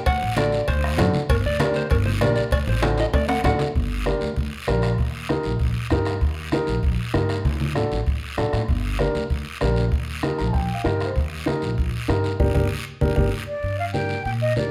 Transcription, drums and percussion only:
0.06 bombo low, cowbell, high conga, long guiro
0.37 bombo rim, cowbell, high conga, short guiro
0.52 short guiro
0.68 bombo low, cowbell, high conga, long guiro
0.84 bombo rim
0.98 bombo rim, cowbell, high conga, low conga, short guiro
1.14 high conga, short guiro
1.29 bombo low, cowbell, high conga, long guiro
1.59 bombo rim, cowbell, high conga, short guiro
1.74 short guiro
1.90 bombo low, cowbell, high conga, long guiro
2.05 high conga
2.21 bombo rim, cowbell, high conga, short guiro
2.36 short guiro
2.51 bombo low, cowbell, long guiro
2.67 low conga
2.82 bombo rim, cowbell, high conga, high timbale, short guiro
2.98 high timbale, short guiro
3.13 bombo low, cowbell, high conga, low timbale, long guiro
3.29 bombo rim, low timbale
3.44 bombo low, bombo rim, cowbell, high conga, low conga, short guiro
3.59 high conga, low timbale, short guiro
3.75 bombo low, high conga, long guiro
4.06 bombo rim, high conga, short guiro
4.21 short guiro
4.37 bombo low, high conga, long guiro
4.67 bombo rim, high conga, short guiro
4.82 bombo rim, short guiro
4.98 bombo low, high conga, long guiro
5.29 bombo rim, high conga, short guiro
5.43 short guiro
5.59 bombo low, high conga, long guiro
5.90 bombo low, bombo rim, high conga, short guiro
6.05 bombo rim, short guiro
6.21 bombo low, high conga, long guiro
6.51 bombo rim, high conga, short guiro
6.67 short guiro
6.83 bombo low, high conga, long guiro
7.14 bombo rim, high conga, short guiro
7.29 bombo rim, short guiro
7.45 bombo low, high conga, long guiro
7.60 high conga
7.75 bombo rim, low conga, short guiro
7.92 low conga, short guiro
8.06 bombo low, long guiro
8.37 bombo rim, low conga, short guiro
8.53 bombo rim, low conga, short guiro
8.68 bombo low, high conga, long guiro
8.99 bombo rim, high conga, short guiro
9.15 short guiro
9.30 bombo low, high conga, long guiro
9.61 bombo rim, high conga, short guiro
9.76 short guiro
9.92 bombo low, high conga, long guiro
10.22 bombo rim, high conga, short guiro
10.39 short guiro
10.54 bombo low, high conga, long guiro
10.85 bombo rim, high conga, short guiro
11.00 bombo rim, short guiro
11.16 bombo low, high conga, long guiro
11.47 bombo rim, high conga, short guiro
11.62 short guiro
11.78 bombo low, high conga, long guiro
12.09 bombo rim, high conga, short guiro
12.24 short guiro
12.40 bombo low, high conga, long guiro
12.55 bombo low, high conga, long guiro
13.01 bombo low, high conga, long guiro
13.16 bombo low, high conga, long guiro
13.63 high conga, long guiro
13.94 high conga, short guiro
14.09 short guiro
14.25 high conga, long guiro
14.56 high conga, short guiro

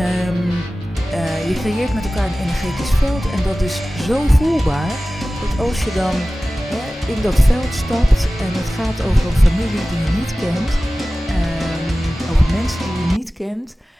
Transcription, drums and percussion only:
0.96 kick, crash
1.11 crash
1.27 crash
1.42 crash
1.56 snare, crash
1.72 crash
1.88 kick, crash
2.03 crash
2.17 kick, crash
2.33 crash
2.48 crash
2.63 crash
2.79 snare, crash
2.93 crash
3.07 kick, crash
3.23 crash
3.37 kick, crash
3.53 crash
3.68 crash
3.84 crash
3.99 snare, crash
4.15 crash
4.29 kick, crash
4.44 crash
4.59 kick, crash
4.74 crash
4.90 crash
5.06 crash
5.21 snare, crash
5.36 crash
5.51 kick, crash
5.67 snare
5.81 kick, crash
5.97 kick, crash
6.12 snare, crash
6.28 crash
6.42 kick, crash
6.57 kick, crash
6.72 snare, crash
6.88 crash
7.01 kick, crash
7.16 kick, crash
7.32 snare, crash
7.48 crash
7.63 kick, crash
7.78 kick, crash
7.92 snare, crash
8.08 crash
8.23 kick, crash
8.39 kick, crash
8.54 snare, crash
8.70 crash
8.85 kick, crash
9.00 kick, crash
9.16 snare, crash
9.31 crash
9.46 kick, crash
9.61 kick, crash
9.77 snare, crash
9.92 crash
10.07 kick, snare
10.38 snare
10.54 snare
10.68 kick, splash, crash
10.83 kick, crash
10.99 snare, crash
11.14 crash
11.29 kick, crash
11.44 kick, crash
11.60 snare, crash
11.75 crash
11.89 kick, crash
12.04 kick, crash
12.20 snare, crash
12.35 crash
12.49 kick, crash
12.65 kick, crash
12.80 snare, crash
12.95 crash
13.10 kick, crash

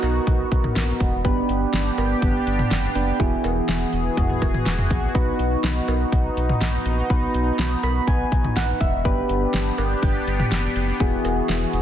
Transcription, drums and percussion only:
0.02 closed hi-hat, cowbell
0.27 kick, closed hi-hat
0.52 kick, closed hi-hat
0.64 mid tom
0.76 snare, closed hi-hat
1.00 kick, closed hi-hat
1.25 kick, closed hi-hat
1.49 closed hi-hat
1.74 snare, closed hi-hat
1.98 closed hi-hat, cowbell
2.22 kick, closed hi-hat
2.47 closed hi-hat
2.59 mid tom
2.71 snare, closed hi-hat
2.95 closed hi-hat
3.20 kick, closed hi-hat
3.44 closed hi-hat, cowbell
3.69 snare, closed hi-hat
3.93 closed hi-hat
4.17 kick, closed hi-hat, mid tom
4.30 mid tom
4.42 kick, closed hi-hat, cowbell
4.54 mid tom
4.66 snare, closed hi-hat
4.79 mid tom
4.90 kick, closed hi-hat
5.15 kick, closed hi-hat
5.39 closed hi-hat
5.64 snare, closed hi-hat
5.88 closed hi-hat, cowbell
6.12 kick, closed hi-hat
6.37 closed hi-hat
6.49 mid tom
6.61 snare, closed hi-hat
6.86 closed hi-hat
7.10 kick, closed hi-hat
7.34 closed hi-hat
7.59 snare, closed hi-hat
7.83 closed hi-hat, cowbell
8.07 kick, closed hi-hat
8.32 kick, closed hi-hat
8.44 mid tom
8.56 snare, closed hi-hat
8.80 kick, closed hi-hat
9.05 kick, closed hi-hat
9.29 closed hi-hat
9.54 snare, closed hi-hat
9.78 closed hi-hat, cowbell
10.03 kick, closed hi-hat
10.27 closed hi-hat
10.40 mid tom
10.52 snare, closed hi-hat
10.76 closed hi-hat
11.00 kick, closed hi-hat
11.25 closed hi-hat, cowbell
11.49 snare, closed hi-hat
11.73 closed hi-hat

